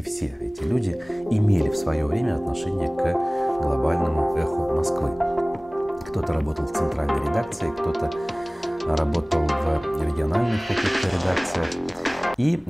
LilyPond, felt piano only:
\new Staff \with { instrumentName = "Felt piano" } { \time 4/4 \key c \phrygian \tempo 4 = 175 f'8 r8 f'8 g'8 f'8 c''8 f'8 r8 | f'8 g'8 f'8 c''8 f'8 r8 f'8 g'8 | f'8 c''8 f'8 r8 f'8 g'8 f'8 c''8 | f'8 r8 f'8 g'8 f'8 f'8 f''8 f'8 |
f'8 g'8 f'8 g'8 f'8 r8 f'8 g'8 | f'8 g'8 f'8 r8 f'8 g'8 f'8 g'8 | f'8 r8 f'8 g'8 f'8 g'8 f'8 r8 | f'8 g'8 f'8 g'8 f'8 r8 f'8 g'8 |
r1 | }